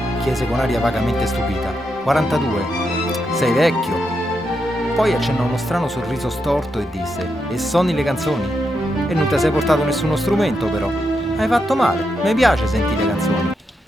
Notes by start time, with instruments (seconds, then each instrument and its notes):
Already playing: double bass section B1, viola section B3 D4, violin section F4 F5 G#5, cello section G#4
0.16 violin section F5
0.34 viola section B3 D4, violin section F4 F5 G#5
0.55 violin section G5
0.75 violin section F5
0.94 double bass section C2, viola section G3 C4, violin section G4 C5 E5, cello section G4
1.14 violin section G5
1.33 violin section F5
1.53 viola section G3 C4, violin section G4 C5 E5
2.10 double bass section E2, viola section G3 C4, violin section E4 C5 G5, cello section E4
2.31 viola section A#3 E4, violin section G4 A#4 A#5
2.50 viola section G3 C4, violin section E4 C5 C6
2.70 double bass section F2, viola section F3 C4, violin section F4 C5 D6
2.89 viola section A3 F4, violin section A4 F5 E6
3.08 viola section F3 C4, violin section F4 C5 D6
3.26 double bass section E2, viola section G3 C4, violin section E4 C5 C6, cello section G4
3.47 viola section A#3 E4, violin section G4 A#4
3.67 viola section G3 C4, violin section E4 C5 A#5
3.86 double bass section F2, viola section F3 C4, violin section A4 C5 A5, cello section A4
4.06 viola section A3, violin section F4 A4
4.27 viola section F3 C4, violin section A4 C5
4.46 double bass section A#1, viola section A#3 D4, violin section G4 A#4 G5, cello section A#4
4.88 violin section F5
5.08 cello section G4, violin section E5
5.48 violin section D5
5.69 double bass section C2, viola section F3 C4, violin section F4 A4 C5, cello section A4
6.34 viola section G3 C4, violin section A4
6.55 violin section G4
6.75 violin section F4 G5, viola section G4
6.96 double bass section F2, cello section A3, viola section F4, violin section F4 F5
7.15 double bass section E2, viola section E4, violin section E4 E5
7.37 double bass section D2, violin section D4 D5, viola section D4
7.56 double bass section C2, violin section C4 C5, viola section C4
7.75 double bass section C2, violin section C4 C5, viola section C4
7.96 double bass section D2, viola section D4, violin section D4 D5
8.15 double bass section E2, cello section G3, violin section E4 E5, viola section E4
8.36 double bass section C2, violin section C4 C5, viola section C4
8.76 double bass section G1, viola section G3, violin section G3 G4
8.95 double bass section D2, violin section D4 D5, viola section D4
9.15 double bass section G2, violin section G4 G5, viola section G4
9.35 double bass section D2, viola section F4, violin section F5
9.54 viola section E4, violin section E5
9.73 viola section D4, violin section A4 D5
9.94 double bass section A#1, cello section F3, viola section C4, violin section C5
10.35 viola section D4, violin section G4 D5
10.54 double bass section C2, cello section E3, viola section E4, violin section E5
10.96 violin section G4
11.17 double bass section G1
11.55 violin section G4 G5, viola section G4
11.76 double bass section F2, viola section F4, violin section F5
11.95 viola section E4, violin section E5
12.16 viola section D4, violin section A4 D5
12.37 double bass section C2, cello section F3, viola section C4, violin section C5
12.57 viola section C4, violin section C5
12.76 viola section D4, violin section A4 D5
12.96 double bass section E2, cello section G3, viola section E4, violin section E5
13.15 viola section C4, violin section C5
13.35 violin section G4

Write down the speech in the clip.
chiese con aria vagamente stupita. 42. Sei vecchio, poi accennò uno strano sorriso storto e disse: E suoni le canzoni? E non ti sei portato nessuno strumento, però. Hai fatto male. Mi piace sentire le canzoni.